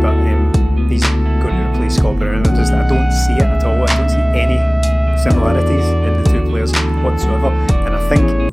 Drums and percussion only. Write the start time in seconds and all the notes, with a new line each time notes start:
0.54 kick, closed hi-hat
1.02 clap, closed hi-hat
1.98 kick, closed hi-hat
2.45 kick, closed hi-hat
3.40 kick, closed hi-hat
3.87 clap, closed hi-hat
4.83 closed hi-hat
5.30 kick, closed hi-hat
6.25 kick, closed hi-hat
6.73 clap, closed hi-hat
7.69 kick, closed hi-hat
8.16 kick, closed hi-hat